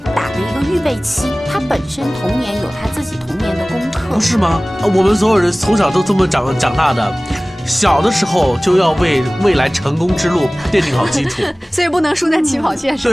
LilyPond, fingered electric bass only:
\new Staff \with { instrumentName = "Fingered electric bass" } { \clef bass \time 4/4 \key a \mixolydian \tempo 4 = 108 a,,8 a,8 e,8 a,8 d,8 d16 d16 d,8 b,8~ | b,8 b,8 fis,,8 b,8 e,8 e16 e16 e,8 e8 | a,,8 a,8 e,8 a,8 d,8 d16 d16 d,8 b,8~ | b,8 b,8 fis,,8 b,8 e,8 e16 e16 e,8 e8 |
a,,8 a,8 e,8 a,8 d,8 d16 d16 d,8 b,8 | }